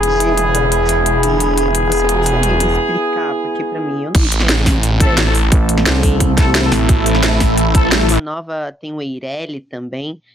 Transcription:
Already playing: E1 B3 E4 G#4 E5 B5
0.03 closed hi-hat
0.20 closed hi-hat
0.38 closed hi-hat
0.55 closed hi-hat
0.72 closed hi-hat
0.89 closed hi-hat
1.06 closed hi-hat
1.23 closed hi-hat
1.40 B3 E4 G#4, closed hi-hat
1.58 closed hi-hat
1.75 closed hi-hat
1.92 closed hi-hat
2.09 closed hi-hat
2.26 closed hi-hat
2.43 closed hi-hat
2.60 closed hi-hat
4.15 A1 A3 E4 A4, kick, closed hi-hat, crash
4.32 closed hi-hat
4.40 snare
4.49 snare, closed hi-hat
4.66 kick, snare, open hi-hat
4.83 closed hi-hat
5.00 C4 E4 A4, kick, closed hi-hat
5.18 snare, closed hi-hat
5.26 C4 E4 A4
5.35 open hi-hat
5.52 A1, kick, closed hi-hat
5.69 closed hi-hat
5.78 snare
5.86 C2, snare, closed hi-hat
6.03 kick, open hi-hat
6.20 kick, closed hi-hat
6.38 C4 E4 A4, kick, snare, closed hi-hat
6.55 snare, closed hi-hat
6.63 C4 E4 A4
6.72 A1, snare, open hi-hat
6.89 A1, kick, closed hi-hat
7.06 closed hi-hat
7.15 snare
7.23 snare, closed hi-hat
7.40 kick, snare, open hi-hat
7.58 closed hi-hat
7.75 C4 E4 A4, kick, closed hi-hat
7.92 snare, closed hi-hat
8.00 C4 E4 A4
8.09 open hi-hat

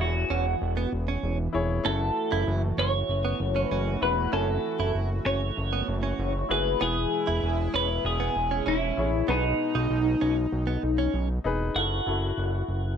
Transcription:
Already playing: E3 B3 E4 G#4 C#5 G#5
0.00 E1 F#4
0.30 E1 C#4
0.62 E1
0.77 B3
0.93 E1
1.08 C#4
1.23 E1
1.53 E1 E4 G#4 C#5
1.83 F#1 A3 C#4 E4 F#4 A4
2.32 F#1 E4
2.47 F#1
2.78 F#1 C#4 C#5
3.09 F#1
3.25 B3
3.40 F#1
3.56 C#4
3.66 B4
3.71 F#1 C#4
4.01 E1 E4 F#4 B4
4.32 F#1 C#4 E4 F#4 A4 G#5
4.79 F#1 E4
4.95 F#1
5.26 F#1 C#4 C#5
5.57 F#1
5.73 B3
5.88 F#1
6.03 C#4
6.19 F#1
6.49 F#1 E4 F#4 G#4 B4
6.80 E1 B2 E3 G#3 B3 E4 G#4 B4
7.27 E1 E4
7.43 E1
7.74 E1 C#4 B4
8.05 E1 G#4
8.20 B3
8.36 E1
8.51 C#4
8.66 E1 C#4 E4
8.97 A1 E4 G#4 C#5
9.28 B1 B2 B3 D#4 G#4 B4
9.75 B1 D#4
9.91 B1
10.21 B1 C#4
10.53 B1
10.67 B3
10.83 B1
10.98 C#4
11.14 B1
11.44 E1 D#4 G#4 B4
11.75 F#1 E4 F#4 A4
12.06 F#1 E4 F#4 A4
12.38 F#1
12.69 F#1

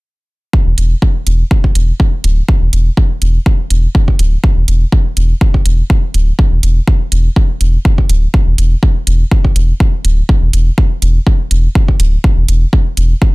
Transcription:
0.53 kick
0.66 E1
0.78 E1, closed hi-hat
1.02 kick
1.27 E1, closed hi-hat
1.51 kick
1.64 kick
1.75 E1, closed hi-hat
2.00 kick
2.24 D1, closed hi-hat
2.49 kick
2.62 E1
2.73 E1, closed hi-hat
2.97 kick
3.22 E1, closed hi-hat
3.46 kick
3.70 E1, closed hi-hat
3.95 kick
4.08 kick
4.19 D1, closed hi-hat
4.44 kick
4.57 E1
4.68 E1, closed hi-hat
4.92 kick
5.17 E1, closed hi-hat
5.41 kick
5.54 kick
5.66 E1, closed hi-hat
5.90 kick
6.14 D1, closed hi-hat
6.39 kick
6.52 E1
6.63 E1, closed hi-hat
6.88 kick
7.12 E1, closed hi-hat
7.36 kick
7.61 E1, closed hi-hat
7.85 kick
7.98 kick
8.09 D1, closed hi-hat
8.34 kick
8.47 E1
8.58 E1, closed hi-hat
8.83 kick
9.07 E1, closed hi-hat
9.31 kick
9.45 kick
9.56 E1, closed hi-hat
9.80 kick
10.05 D1, closed hi-hat
10.29 kick
10.42 E1
10.53 E1, closed hi-hat
10.78 kick
11.02 E1, closed hi-hat
11.27 kick
11.51 E1, closed hi-hat
11.75 kick
11.88 kick
12.00 D1, closed hi-hat
12.24 kick
12.37 E1
12.48 E1, closed hi-hat
12.73 kick
12.97 E1, closed hi-hat
13.22 kick

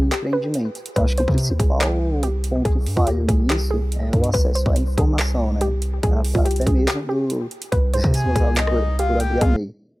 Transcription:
Already playing: C2
0.11 G4, snare, clap, closed hi-hat
0.33 B4
0.54 closed hi-hat
0.75 closed hi-hat
0.86 closed hi-hat
0.96 C2 B4, kick, closed hi-hat
1.18 C5, closed hi-hat
1.28 C3, kick
1.38 closed hi-hat
1.49 D#2
1.60 C2 G#4, kick, closed hi-hat
1.81 snare, clap, closed hi-hat
2.23 G4, closed hi-hat
2.44 closed hi-hat
2.65 C2 G#4, kick, closed hi-hat
2.86 G2, open hi-hat
2.97 D#2 F4, kick
3.07 G4, closed hi-hat
3.28 C2 G#4, kick, closed hi-hat
3.50 G4, snare, clap, closed hi-hat
3.70 G#4
3.92 closed hi-hat
4.13 G2, kick, closed hi-hat
4.24 closed hi-hat
4.34 C2 B4, kick, closed hi-hat
4.55 C5, closed hi-hat
4.66 C2, kick
4.76 closed hi-hat
4.98 C2 G#4, kick, closed hi-hat
5.19 snare, clap, closed hi-hat
5.61 G4, closed hi-hat
5.82 closed hi-hat
6.03 C2 G#4, kick, closed hi-hat
6.25 open hi-hat
6.35 C2 F4, kick
6.45 G4, closed hi-hat
6.51 closed hi-hat
6.56 closed hi-hat
6.61 closed hi-hat
6.67 C2 G#4, kick, closed hi-hat
6.87 G4, snare, clap, closed hi-hat
7.09 G4
7.30 closed hi-hat
7.51 closed hi-hat
7.62 closed hi-hat
7.72 C2 B4, kick, closed hi-hat
7.94 C5, closed hi-hat
8.04 C3, kick
8.14 G#5, closed hi-hat
8.25 D#2
8.36 C2 G#4, kick, closed hi-hat
8.56 D#5, snare, clap, closed hi-hat
8.67 cross-stick
8.99 G4 F5, closed hi-hat
9.20 G5, closed hi-hat
9.41 C2 G#4 F5, kick, closed hi-hat

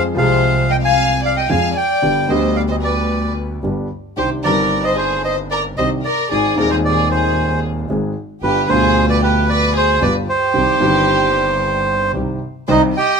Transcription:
Already playing: F2 F3 G#3 C4 G#4
0.14 C2 C3 F3 G#3 C4 C5 F5
0.19 G#4
0.70 D#5 G5
0.82 F5 G#5
1.23 D5 F5
1.36 D#5 G5
1.49 F2 F3 G#3 C4 G#4 F5 G#5
1.75 D5 G5
2.02 G1 G2 D3 G3 B3 G4
2.27 D2 D3 G3 B3 C5 D#5
2.31 G4
2.56 D5 F5
2.69 C5 D#5
2.82 B4 D5
3.63 G1 G2 D3 G3 B3 G4
4.16 C2 C3 D#3 C4 D4 G4 C5
4.43 G1 G2 D#3 C4 D4 G4 A#4 D5
4.84 C5 D#5
4.97 G#4 C5
5.24 C5 D#5
5.50 A#4 D5
5.77 C2 C3 D#3 C4 D4 G4 C5 D#5
6.04 A#4 D5
6.31 G#1 G#2 D#3 G#3 C4 G#4 D5
6.55 D#1 D#2 D#3 G#3 C4 A#4 D5
6.60 G#4
6.70 G#4 C5
6.85 G#4 D5
7.11 G#4 C5
7.89 G#1 G#2 D#3 G#3 C4 G#4
8.43 G1 G2 D3 G3 B3 F4 G4 B4
8.68 D2 B2 D3 G3 F4 G#4 C5
9.09 B4 D5
9.22 G4 B4
9.48 B4 D5
9.73 G#4 C5
10.01 G1 G2 D3 G3 B3 F4 B4 D5
10.28 G4 C5
10.54 C2 C3 D#3 G3 C4 G4
10.79 G1 G2 D#3 G3 C4 G4
12.14 C2 C3 D#3 G3 C4 G4
12.68 C2 C3 D#3 G3 C4 D#4 G4 C5 D#5
12.95 G4 D#5 G5

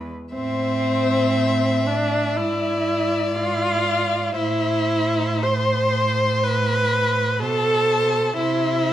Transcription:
Already playing: G#3 B4
0.33 A2 C4 C5 E5
1.87 D4 D5
2.37 G#2 E4 D5 E5
3.35 F4 F5
4.34 A2 E4 C5 E5
5.42 C5 C6
6.43 B4 B5
7.40 B2 A4 C5 A5
8.37 C3 E4 C5 E5

